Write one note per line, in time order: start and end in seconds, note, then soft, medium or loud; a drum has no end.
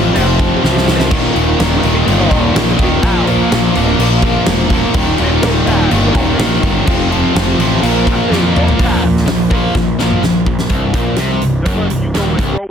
0.00 0.11 A1 medium
0.00 0.15 F2 loud
0.00 0.16 C3 medium
0.00 0.16 F3 loud
0.16 0.53 F1 loud
0.16 0.38 F2 medium
0.16 0.39 C3 medium
0.16 0.39 F3 medium
0.16 crash medium
0.39 0.61 F2 medium
0.39 0.62 C3 medium
0.39 0.63 F3 medium
0.39 kick medium
0.39 crash medium
0.62 1.12 C2 medium
0.62 0.85 F2 medium
0.62 0.85 C3 medium
0.62 0.86 F3 medium
0.62 snare medium
0.77 snare medium
0.86 1.09 F2 medium
0.86 1.10 C3 medium
0.86 1.10 F3 loud
0.86 snare medium
1.00 snare medium
1.09 1.30 D#1 medium
1.09 1.32 D#2 medium
1.09 1.33 A#2 medium
1.09 1.33 D#3 loud
1.09 kick loud
1.09 crash medium
1.34 1.54 D#1 medium
1.34 1.57 D#2 medium
1.34 1.58 A#2 medium
1.34 1.59 D#3 loud
1.34 crash medium
1.58 1.78 D#1 medium
1.58 1.81 D#2 medium
1.58 1.82 A#2 loud
1.58 1.83 D#3 loud
1.58 snare loud
1.58 crash medium
1.83 2.02 D#1 medium
1.83 2.05 D#2 medium
1.83 2.06 A#2 loud
1.83 2.06 D#3 loud
1.83 crash medium
2.06 2.26 G1 medium
2.06 2.28 D#2 loud
2.06 2.29 A#2 medium
2.06 2.30 D#3 loud
2.06 crash medium
2.30 2.50 D#1 medium
2.30 2.52 D#2 medium
2.30 2.53 A#2 medium
2.30 2.53 D#3 medium
2.30 kick medium
2.30 crash medium
2.53 2.74 A#1 loud
2.53 2.75 D#2 medium
2.53 2.76 A#2 medium
2.53 2.77 D#3 loud
2.53 snare loud
2.53 crash medium
2.76 2.98 D#1 medium
2.76 3.01 D#2 medium
2.76 3.00 A#2 medium
2.76 3.01 D#3 loud
2.76 kick medium
2.76 crash medium
3.01 3.40 A#1 loud
3.01 3.25 A#2 medium
3.01 3.27 F3 loud
3.01 3.27 A#3 loud
3.01 kick loud
3.01 crash medium
3.27 3.50 A#2 medium
3.27 3.51 F3 loud
3.27 3.52 A#3 medium
3.27 crash medium
3.51 3.70 A#1 medium
3.51 3.74 A#2 medium
3.51 3.74 F3 medium
3.51 3.76 A#3 loud
3.51 snare loud
3.51 crash medium
3.75 3.94 D1 medium
3.75 3.98 A#2 medium
3.75 3.99 F3 loud
3.75 4.00 A#3 loud
3.75 crash medium
3.99 4.36 A#1 medium
3.99 4.22 A#2 medium
3.99 4.23 F3 medium
3.99 4.23 A#3 loud
3.99 crash medium
4.22 4.47 A#2 medium
4.22 4.48 F3 loud
4.22 4.48 A#3 medium
4.22 kick medium
4.22 crash medium
4.46 4.84 E1 loud
4.46 4.71 A#2 loud
4.46 4.72 F3 loud
4.46 4.73 A#3 loud
4.46 snare loud
4.46 crash medium
4.70 4.94 A#2 loud
4.70 4.95 F3 loud
4.70 kick medium
4.70 crash medium
4.74 4.95 A#3 loud
4.94 5.13 D#1 loud
4.94 5.19 D#2 medium
4.94 5.20 A#2 loud
4.94 5.20 D#3 loud
4.94 kick loud
4.94 crash medium
5.18 5.38 D#1 medium
5.18 5.41 D#2 medium
5.18 5.42 A#2 medium
5.18 5.42 D#3 medium
5.18 crash medium
5.42 5.61 D#1 medium
5.42 5.65 D#2 medium
5.42 5.66 A#2 loud
5.42 5.66 D#3 loud
5.42 snare loud
5.42 crash medium
5.66 5.86 D#1 medium
5.66 5.89 D#2 medium
5.66 5.90 A#2 loud
5.66 5.90 D#3 loud
5.66 crash medium
5.90 6.10 G1 loud
5.90 6.14 D#2 medium
5.90 6.14 A#2 medium
5.90 6.14 D#3 medium
5.90 crash medium
6.15 6.33 D#1 loud
6.15 6.37 D#2 medium
6.15 6.38 A#2 medium
6.15 6.38 D#3 medium
6.15 kick medium
6.15 crash medium
6.39 6.57 A#1 medium
6.39 6.61 D#2 medium
6.39 6.61 A#2 loud
6.39 6.62 D#3 loud
6.39 snare loud
6.39 crash medium
6.62 6.82 G1 medium
6.62 6.85 D#2 medium
6.62 6.85 A#2 medium
6.62 6.86 D#3 loud
6.62 kick medium
6.62 crash medium
6.85 7.24 F1 medium
6.85 7.08 F2 medium
6.85 7.09 C3 loud
6.85 7.09 F3 loud
6.85 kick loud
6.85 crash medium
7.10 7.33 F2 medium
7.10 7.34 C3 medium
7.10 7.35 F3 medium
7.10 crash medium
7.35 7.53 F1 medium
7.35 7.58 F2 loud
7.35 7.58 C3 medium
7.35 7.58 F3 loud
7.35 snare loud
7.35 crash medium
7.59 7.77 A1 medium
7.59 7.82 F2 medium
7.59 7.82 C3 medium
7.59 7.82 F3 medium
7.59 crash medium
7.82 8.20 A#1 loud
7.82 8.06 A#2 loud
7.82 8.06 F3 medium
7.82 8.07 A#3 loud
7.82 crash medium
8.07 8.30 A#2 medium
8.07 8.30 F3 medium
8.07 8.31 A#3 medium
8.07 kick medium
8.07 crash medium
8.30 8.68 F2 medium
8.30 8.54 A#2 medium
8.30 8.55 F3 loud
8.30 8.56 A#3 loud
8.30 snare medium
8.55 8.78 A#2 medium
8.55 8.78 F3 loud
8.55 8.79 A#3 loud
8.55 mid tom medium
8.68 floor tom loud
8.79 8.99 A#1 medium
8.79 9.02 A#2 medium
8.79 9.02 F3 medium
8.79 9.02 A#3 medium
8.79 kick loud
8.79 open hi-hat medium
9.03 9.25 A#2 medium
9.03 9.24 A#2 medium
9.03 9.25 F3 medium
9.17 snare soft
9.26 9.67 A#1 medium
9.26 9.48 A#2 medium
9.26 9.48 F3 medium
9.26 snare loud
9.26 open hi-hat medium
9.50 9.73 A#2 loud
9.50 9.74 F3 loud
9.50 9.74 A#3 loud
9.50 kick medium
9.75 10.15 A#1 loud
9.75 9.97 A#2 medium
9.75 9.97 F3 medium
9.75 kick loud
9.75 snare medium
9.99 10.22 A#2 medium
9.99 10.22 F3 medium
9.99 10.22 A#3 loud
9.99 snare medium
10.11 mid tom medium
10.22 10.43 A#1 medium
10.22 10.45 A#2 medium
10.22 10.45 F3 medium
10.22 snare medium
10.46 10.67 A#1 medium
10.46 10.69 A#2 medium
10.46 10.69 F3 medium
10.46 kick medium
10.59 snare medium
10.69 10.93 C1 medium
10.69 10.94 C2 medium
10.69 kick loud
10.69 closed hi-hat medium
10.93 11.17 A#1 medium
10.93 11.18 A#2 medium
10.93 kick loud
10.93 closed hi-hat medium
11.16 11.41 C2 medium
11.16 11.42 C3 medium
11.16 snare loud
11.16 closed hi-hat medium
11.41 11.65 C1 medium
11.41 11.62 C2 medium
11.41 closed hi-hat medium
11.65 11.89 F#1 medium
11.65 11.89 F#2 medium
11.65 kick loud
11.65 closed hi-hat medium
11.90 12.14 C1 medium
11.90 12.10 C2 medium
11.90 closed hi-hat medium
12.15 12.38 D#1 medium
12.15 12.37 D#2 loud
12.15 snare medium
12.15 closed hi-hat medium
12.37 12.58 C1 medium
12.37 12.58 C2 loud
12.37 kick medium
12.37 closed hi-hat medium